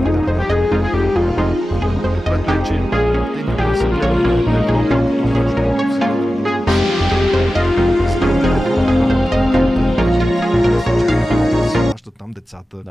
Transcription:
Already playing: string machine F3 G#3 D#4, analog polysynth G#3 C4 D#4 F4
0.05 analog synth bass F1, analog synth lead D#4, synth pluck G#4
0.27 analog synth bass F1, synth pluck C5
0.39 analog synth lead G4
0.49 analog synth bass F1, analog synth lead G#4, synth pluck D#5
0.72 analog synth bass F1, analog polysynth G#3 C4 D#4 F4, synth pluck D#4
0.83 analog synth lead G#4
0.94 analog synth bass F1, analog synth lead G4
1.16 analog synth bass F1, analog synth lead F4, synth pluck G#4
1.38 analog synth bass F1, analog polysynth G#3 C4 D#4 F4, synth pluck D#4
1.71 analog synth bass F1
1.82 analog synth bass F1, synth pluck G#4
2.04 analog synth bass F1, synth pluck C5
2.26 analog synth bass F1, synth pluck D#5
2.48 analog synth bass F1, analog polysynth G#3 C4 D#4 G4, synth pluck D#4
2.70 analog synth bass F1
2.92 analog synth bass A#1, string machine G#3 A#3 C#4, analog polysynth G#3 A#3 C#4 F4, analog synth lead G#4, synth pluck G#4
3.14 synth pluck C#4
3.47 analog synth bass A#1
3.58 analog synth bass A#1, analog synth lead G4, synth pluck G#4
3.80 analog synth bass A#1, synth pluck A#4
3.92 analog synth lead F4
4.02 analog synth bass A#1, synth pluck C#5
4.24 analog synth bass A#1, analog polysynth G#3 A#3 C#4 F4, synth pluck C#4
4.47 analog synth bass A#1, analog synth lead D#4
4.69 analog synth bass A#1, synth pluck G#4
4.91 analog synth bass A#1, analog polysynth G#3 A#3 C#4 F4, synth pluck C#4, analog synth lead C#4
5.24 analog synth bass A#1
5.35 analog synth bass A#1, analog synth lead C#4, synth pluck G#4
5.57 analog synth bass A#1, synth pluck A#4
5.79 synth pluck C#5
6.01 analog polysynth G#3 A#3 C#4 F4, synth pluck C#4
6.45 synth pluck G#4, analog synth lead G#4
6.67 analog synth bass F1, analog polysynth F3 G#3 C4 D#4 F4, string machine G#3 D#4 F5, synth pluck D#4, analog synth lead G4, downlifter
6.89 synth pluck F4
7.00 analog synth bass F1
7.11 analog synth bass F1, synth pluck G#4
7.33 analog synth bass F1, synth pluck C5
7.55 analog synth bass F1, analog synth lead F4, synth pluck D#5
7.77 analog synth bass F1, analog polysynth F3 G#3 C4 D#4 F4, synth pluck D#4
8.00 analog synth bass F1
8.22 analog synth bass F1, analog polysynth F3 G#3 C4 D#4 F4, analog synth lead C#4, synth pluck G#4
8.44 analog synth bass F1, analog polysynth F3 G#3 C4 D#4 G#4, analog synth lead C4, synth pluck D#4
8.66 synth pluck F4
8.77 analog synth bass F1
8.88 analog synth bass F1, synth pluck G#4
9.10 analog synth bass F1, synth pluck C5
9.32 analog synth bass F1, synth pluck D#5
9.54 analog synth bass F1, analog polysynth F3 G#3 C4 D#4 F4, synth pluck D#4
9.76 analog synth bass F1
9.98 analog synth bass A#1, analog polysynth F3 G#3 A#3 C#4 F4, analog synth lead F4, synth pluck A#4, string machine C#5 A#5
10.20 synth pluck F4
10.42 synth pluck G#4
10.53 analog synth bass A#1
10.64 analog synth bass A#1, synth pluck A#4
10.86 analog synth bass A#1, synth pluck C#5
11.01 analog synth lead F4
11.08 analog synth bass A#1, analog synth lead D#4, synth pluck F5
11.30 analog synth bass A#1, analog polysynth F3 G#3 A#3 C#4 F4, synth pluck F4
11.53 analog synth bass A#1
11.75 analog synth bass A#1, analog polysynth F3 G#3 A#3 C#4 F4, analog synth lead C#4, synth pluck A#4

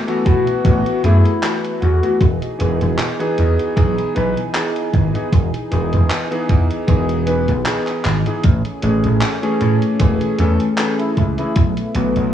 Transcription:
Already playing: analog synth pad A3 B3 E4
0.07 electric grand piano E3 A3 B3 F#4, closed hi-hat
0.26 slap bass B2, flugelhorn F#4, kick, closed hi-hat
0.47 closed hi-hat
0.64 slap bass A1, electric grand piano E3 A3 B3 F#4, kick, closed hi-hat
0.86 closed hi-hat
1.03 slap bass F#2, electric grand piano E3 A3 B3 G#4, flugelhorn E4, closed hi-hat
1.25 closed hi-hat
1.42 electric grand piano E3 A3 B3 F#4, clap, closed hi-hat
1.65 closed hi-hat
1.82 slap bass E2, flugelhorn F#4, closed hi-hat
2.03 electric grand piano E3 A3 B3 F#4, closed hi-hat
2.21 slap bass E1, analog synth pad E3 D#4 G#4, kick, closed hi-hat
2.42 closed hi-hat
2.59 slap bass E1, electric grand piano E3 B3 D#4 G#4, closed hi-hat
2.81 slap bass E1, closed hi-hat
2.99 clap, closed hi-hat
3.19 electric grand piano E3 B3 D#4 G#4, closed hi-hat
3.38 slap bass E2, closed hi-hat
3.59 closed hi-hat
3.76 slap bass B1, electric grand piano E3 B3 D#4 G#4, kick, closed hi-hat
3.98 closed hi-hat
4.15 slap bass B1, electric grand piano E3 B3 D#4 B4, closed hi-hat
4.37 closed hi-hat
4.54 electric grand piano E3 B3 D#4 G#4, clap, closed hi-hat
4.76 closed hi-hat
4.94 slap bass G#1, kick, closed hi-hat
5.14 electric grand piano E3 B3 D#4 G#4, closed hi-hat
5.33 slap bass E1, kick, closed hi-hat
5.54 closed hi-hat
5.71 slap bass E1, electric grand piano E3 B3 D#4 G#4, closed hi-hat
5.93 slap bass E1, closed hi-hat
6.11 clap, closed hi-hat
6.31 electric grand piano E3 B3 D#4 G#4, closed hi-hat
6.49 slap bass E2, kick, closed hi-hat
6.71 closed hi-hat
6.88 slap bass E1, electric grand piano E3 B3 D#4 G#4, kick, closed hi-hat
7.09 closed hi-hat
7.26 electric grand piano E3 B3 D#4 B4, closed hi-hat
7.48 slap bass B1, closed hi-hat
7.66 electric grand piano E3 B3 D#4 G#4, clap, closed hi-hat
7.87 clap, closed hi-hat
8.05 slap bass G#1, clap, closed hi-hat
8.26 electric grand piano E3 B3 D#4 G#4, closed hi-hat
8.44 slap bass A1, analog synth pad A3 C#4 G#4, kick, closed hi-hat
8.65 closed hi-hat
8.83 slap bass A1, electric grand piano E3 A3 C#4 G#4, closed hi-hat
9.04 slap bass A1, closed hi-hat
9.22 clap, closed hi-hat
9.42 electric grand piano E3 A3 C#4 G#4, flugelhorn C#4, closed hi-hat
9.61 slap bass A2, closed hi-hat
9.82 closed hi-hat
10.00 slap bass E1, electric grand piano E3 A3 C#4 G#4, kick, closed hi-hat
10.21 closed hi-hat
10.39 slap bass E2, electric grand piano E3 A3 C#4 A4, closed hi-hat
10.60 closed hi-hat
10.78 electric grand piano E3 A3 C#4 G#4, clap, closed hi-hat
10.99 flugelhorn E4, closed hi-hat
11.17 slap bass C#2, flugelhorn E4, kick, closed hi-hat
11.38 electric grand piano E3 A3 C#4 G#4, flugelhorn E4, closed hi-hat
11.55 slap bass B1, analog synth pad B3 E4, kick, closed hi-hat
11.77 closed hi-hat
11.94 slap bass B1, electric grand piano E3 A3 B3 F#4, closed hi-hat
12.16 slap bass B1, closed hi-hat

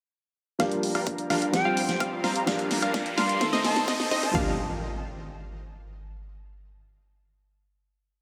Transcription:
0.59 detuned saw bass G1, grand piano F3 A#3 D4 G4, supersaw synth G3 D4 F4 A#4 F5, analog synth pad G4 D5 F5 A#5, synth pluck F5, kick, snare, closed hi-hat, riser
0.72 closed hi-hat
0.83 open hi-hat
0.95 detuned saw bass G2, supersaw synth G3 D4 F4 A#4 F5, synth pluck F5, open hi-hat
1.07 kick, closed hi-hat
1.18 closed hi-hat
1.30 detuned saw bass G2, supersaw synth G3 D4 F4 A#4 F5, synth pluck F5, snare, open hi-hat
1.42 closed hi-hat
1.52 grand piano F3 G3 C4 G4, analog synth pad C5 C6, flute G5, kick, snare, closed hi-hat
1.65 detuned saw bass G1, supersaw synth G3 C4 F4 C5 F5, synth pluck F5
1.77 open hi-hat
1.89 snare, closed hi-hat
2.00 detuned saw bass G2, supersaw synth G3 C4 F4 C5 F5, synth pluck F5, kick, closed hi-hat
2.24 detuned saw bass G1, supersaw synth G3 C4 F4 C5 F5, synth pluck F5, flute A#5, snare, open hi-hat
2.36 flute A#5, closed hi-hat
2.46 detuned saw bass G1, grand piano F3 A#3 D4 G4, supersaw synth G3 D4 F4 A#4 F5, analog synth pad D5 F5 A#5, synth pluck F5, kick, snare, closed hi-hat
2.59 closed hi-hat
2.71 snare, open hi-hat
2.82 detuned saw bass G2, supersaw synth G3 D4 F4 A#4 F5, synth pluck F5, closed hi-hat
2.94 kick, snare, closed hi-hat
3.06 closed hi-hat
3.18 detuned saw bass G2, supersaw synth G3 D4 F4 A#4 F5, synth pluck F5, flute C6, snare, open hi-hat
3.29 closed hi-hat
3.40 grand piano D#3 A3 C4 A4, analog synth pad A4 C5 D#5 C6, kick, snare, closed hi-hat
3.53 detuned saw bass G1, supersaw synth A3 C4 D#4 C5 D#5, synth pluck D#5, snare
3.65 flute A5, snare, open hi-hat
3.76 snare, closed hi-hat
3.88 detuned saw bass G1, supersaw synth A3 C4 D#4 C5 D#5, synth pluck D#5, kick, snare, open hi-hat
4.00 snare
4.11 detuned saw bass G2, supersaw synth A3 C4 D#4 C5 D#5, synth pluck D#5, snare, open hi-hat
4.23 flute A5, snare, closed hi-hat
4.33 detuned saw bass G1, grand piano F3 A#3 D4 G4, supersaw synth G3 D4 F4 A#4 F5, analog synth pad F4 A#4 D5 G5, synth pluck F5, kick, floor tom, impact

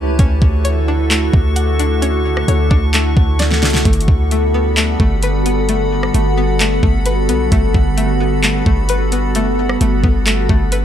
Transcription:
Already playing: 808-style bass C#2, ambient pad E3 A3 E4 G4 B4, synth pluck A3 C#4 C#5, synth texture G4 C#5 A5
0.19 808-style bass D2, ambient pad D3 A3 F#4 A4, synth pluck C#4, synth texture D4 F#4 C#6, kick, closed hi-hat
0.42 808-style bass D2, kick
0.65 synth pluck C#5, closed hi-hat
0.88 synth pluck D4
1.10 synth pluck A3, clap, closed hi-hat
1.33 808-style bass D2, kick
1.56 synth pluck F#5, closed hi-hat
1.79 synth pluck D4, closed hi-hat
2.02 synth pluck C#4, closed hi-hat
2.37 cross-stick
2.48 808-style bass D2, synth pluck C#5, closed hi-hat
2.70 808-style bass D2, synth pluck D4, kick
2.94 synth pluck A3, clap, closed hi-hat
3.17 808-style bass D2, kick
3.39 synth pluck D5, snare, closed hi-hat
3.51 snare
3.62 808-style bass C#2, synth pluck D4, snare, closed hi-hat
3.70 snare, closed hi-hat
3.78 closed hi-hat
3.85 808-style bass G1, ambient pad G3 B3, synth pluck A3, synth texture A4 F#5 B5, kick, closed hi-hat
3.93 closed hi-hat
4.01 closed hi-hat
4.08 808-style bass D2, kick
4.31 synth pluck A3, closed hi-hat
4.54 synth pluck B3
4.77 synth pluck A3, clap, closed hi-hat
5.00 808-style bass G1, synth pluck A3, kick
5.23 synth pluck B4, closed hi-hat
5.46 synth pluck B3, closed hi-hat
5.69 synth pluck A3, closed hi-hat
6.03 cross-stick
6.14 808-style bass G1, synth pluck A3, closed hi-hat
6.38 synth pluck B3
6.60 synth pluck A3, clap, closed hi-hat
6.83 808-style bass G1, synth pluck A3, kick
7.06 synth pluck B4, closed hi-hat
7.29 808-style bass B1, synth pluck B3, closed hi-hat
7.52 808-style bass G1, synth pluck A3, kick, closed hi-hat
7.75 808-style bass G1, kick
7.97 synth pluck A3, closed hi-hat
8.20 synth pluck B3
8.43 synth pluck A3, clap, closed hi-hat
8.66 808-style bass G1, synth pluck A3, kick
8.89 synth pluck B4, closed hi-hat
9.12 synth pluck B3, closed hi-hat
9.35 synth pluck A3, closed hi-hat
9.69 cross-stick
9.81 808-style bass G1, synth pluck A3, closed hi-hat
10.04 808-style bass G1, synth pluck B3, kick
10.26 synth pluck A3, clap, closed hi-hat
10.49 808-style bass G1, synth pluck A3, kick
10.72 synth pluck B4, closed hi-hat

